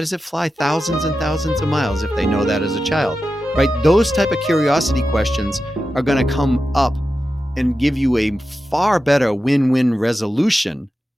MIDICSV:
0, 0, Header, 1, 4, 480
1, 0, Start_track
1, 0, Key_signature, -5, "major"
1, 0, Tempo, 331675
1, 1300, Time_signature, 4, 2, 24, 8
1, 15539, End_track
2, 0, Start_track
2, 0, Title_t, "Saxophone section"
2, 0, Program_c, 0, 65
2, 838, Note_on_c, 0, 68, 76
2, 1115, Note_off_c, 0, 68, 0
2, 1145, Note_on_c, 0, 72, 85
2, 1309, Note_off_c, 0, 72, 0
2, 1319, Note_on_c, 0, 75, 95
2, 1595, Note_off_c, 0, 75, 0
2, 1632, Note_on_c, 0, 73, 84
2, 2099, Note_off_c, 0, 73, 0
2, 2124, Note_on_c, 0, 72, 83
2, 2267, Note_off_c, 0, 72, 0
2, 2294, Note_on_c, 0, 68, 79
2, 2565, Note_on_c, 0, 70, 89
2, 2583, Note_off_c, 0, 68, 0
2, 3044, Note_off_c, 0, 70, 0
2, 3055, Note_on_c, 0, 68, 79
2, 3209, Note_off_c, 0, 68, 0
2, 3226, Note_on_c, 0, 68, 87
2, 3507, Note_off_c, 0, 68, 0
2, 3530, Note_on_c, 0, 70, 88
2, 4599, Note_off_c, 0, 70, 0
2, 4657, Note_on_c, 0, 68, 79
2, 4940, Note_off_c, 0, 68, 0
2, 4950, Note_on_c, 0, 72, 85
2, 5127, Note_off_c, 0, 72, 0
2, 5137, Note_on_c, 0, 75, 97
2, 5419, Note_off_c, 0, 75, 0
2, 5425, Note_on_c, 0, 73, 86
2, 5910, Note_off_c, 0, 73, 0
2, 5940, Note_on_c, 0, 72, 89
2, 6407, Note_off_c, 0, 72, 0
2, 6427, Note_on_c, 0, 75, 89
2, 6890, Note_off_c, 0, 75, 0
2, 7071, Note_on_c, 0, 73, 90
2, 8439, Note_off_c, 0, 73, 0
2, 15539, End_track
3, 0, Start_track
3, 0, Title_t, "Grand piano"
3, 0, Program_c, 1, 0
3, 1302, Note_on_c, 1, 56, 43
3, 1312, Note_on_c, 1, 60, 41
3, 1319, Note_on_c, 1, 63, 41
3, 1320, Note_on_c, 1, 65, 44
3, 2026, Note_off_c, 1, 56, 0
3, 2031, Note_off_c, 1, 60, 0
3, 2034, Note_off_c, 1, 63, 0
3, 2035, Note_off_c, 1, 65, 0
3, 3218, Note_on_c, 1, 58, 53
3, 3220, Note_on_c, 1, 61, 49
3, 3225, Note_on_c, 1, 65, 52
3, 3231, Note_on_c, 1, 66, 57
3, 4175, Note_off_c, 1, 58, 0
3, 4176, Note_off_c, 1, 61, 0
3, 4179, Note_off_c, 1, 65, 0
3, 4182, Note_off_c, 1, 66, 0
3, 6882, Note_on_c, 1, 48, 50
3, 6890, Note_on_c, 1, 56, 56
3, 6896, Note_on_c, 1, 63, 51
3, 6901, Note_on_c, 1, 65, 62
3, 7495, Note_off_c, 1, 48, 0
3, 7499, Note_off_c, 1, 56, 0
3, 7502, Note_off_c, 1, 63, 0
3, 7505, Note_off_c, 1, 65, 0
3, 8335, Note_on_c, 1, 56, 52
3, 8335, Note_on_c, 1, 60, 48
3, 8337, Note_on_c, 1, 65, 58
3, 8339, Note_on_c, 1, 63, 52
3, 8479, Note_off_c, 1, 56, 0
3, 8479, Note_off_c, 1, 60, 0
3, 8480, Note_off_c, 1, 65, 0
3, 8481, Note_off_c, 1, 63, 0
3, 8781, Note_on_c, 1, 49, 63
3, 8785, Note_on_c, 1, 63, 59
3, 8787, Note_on_c, 1, 60, 58
3, 8789, Note_on_c, 1, 56, 56
3, 8794, Note_on_c, 1, 68, 72
3, 8925, Note_off_c, 1, 49, 0
3, 8936, Note_off_c, 1, 56, 0
3, 8947, Note_on_c, 1, 49, 50
3, 8950, Note_off_c, 1, 60, 0
3, 8958, Note_on_c, 1, 56, 51
3, 8965, Note_off_c, 1, 63, 0
3, 8971, Note_on_c, 1, 60, 50
3, 8987, Note_on_c, 1, 63, 49
3, 8991, Note_on_c, 1, 65, 57
3, 9411, Note_off_c, 1, 68, 0
3, 13367, Note_off_c, 1, 49, 0
3, 13378, Note_off_c, 1, 56, 0
3, 13392, Note_off_c, 1, 60, 0
3, 13407, Note_off_c, 1, 63, 0
3, 13411, Note_off_c, 1, 65, 0
3, 15539, End_track
4, 0, Start_track
4, 0, Title_t, "Upright bass"
4, 0, Program_c, 2, 32
4, 1280, Note_on_c, 2, 37, 80
4, 2200, Note_off_c, 2, 37, 0
4, 2244, Note_on_c, 2, 32, 77
4, 2697, Note_off_c, 2, 32, 0
4, 2729, Note_on_c, 2, 37, 66
4, 3179, Note_off_c, 2, 37, 0
4, 3199, Note_on_c, 2, 39, 87
4, 4117, Note_off_c, 2, 39, 0
4, 4158, Note_on_c, 2, 32, 80
4, 5075, Note_off_c, 2, 32, 0
4, 5120, Note_on_c, 2, 37, 82
4, 5855, Note_off_c, 2, 37, 0
4, 5905, Note_on_c, 2, 38, 71
4, 6065, Note_off_c, 2, 38, 0
4, 6073, Note_on_c, 2, 32, 74
4, 6811, Note_off_c, 2, 32, 0
4, 6867, Note_on_c, 2, 36, 62
4, 7031, Note_off_c, 2, 36, 0
4, 7038, Note_on_c, 2, 37, 91
4, 7772, Note_off_c, 2, 37, 0
4, 7832, Note_on_c, 2, 36, 69
4, 7993, Note_off_c, 2, 36, 0
4, 8002, Note_on_c, 2, 32, 75
4, 8449, Note_off_c, 2, 32, 0
4, 8478, Note_on_c, 2, 36, 66
4, 8927, Note_off_c, 2, 36, 0
4, 8969, Note_on_c, 2, 37, 92
4, 13332, Note_off_c, 2, 37, 0
4, 15539, End_track
0, 0, End_of_file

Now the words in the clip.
does it fly thousands and thousands of miles if they know that as a child right those type of curiosity questions are going to come up and give you a far better win-win resolution